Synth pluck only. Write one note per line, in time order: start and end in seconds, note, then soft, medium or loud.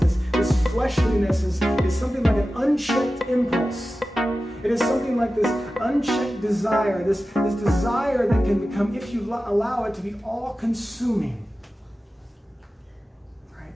0.34 0.47 B3 medium
0.34 0.47 D#4 medium
0.34 0.48 F#4 medium
0.97 1.11 B3 medium
0.97 1.11 D#4 medium
0.97 1.11 F#4 loud
1.61 1.75 G#3 medium
1.61 1.75 C#4 medium
1.61 1.75 F4 loud
2.25 2.39 G#3 medium
2.25 2.39 C#4 medium
2.25 2.39 F4 loud
2.89 3.02 A#3 medium
2.89 3.03 C#4 medium
2.89 3.03 F#4 medium
3.52 3.66 A#3 medium
3.52 3.66 C#4 medium
3.52 3.66 F#4 loud
4.16 4.30 A#3 medium
4.16 4.30 D#4 medium
4.16 4.30 F#4 loud
4.80 4.94 A#3 medium
4.80 4.94 D#4 medium
4.80 4.94 F#4 medium
5.44 5.58 B3 medium
5.44 5.58 D#4 medium
5.44 5.58 F#4 loud
6.08 6.22 B3 medium
6.08 6.22 D#4 medium
6.08 6.22 F#4 loud
6.72 6.85 G#3 medium
6.72 6.86 C#4 medium
6.72 6.86 F4 loud
7.36 7.49 G#3 medium
7.36 7.49 C#4 medium
7.36 7.50 F4 medium
7.66 7.85 A#3 medium
7.66 7.86 C#4 medium
7.70 7.87 F#4 medium
8.30 11.68 A#3 medium
8.30 11.69 C#4 medium
8.30 11.70 F#4 medium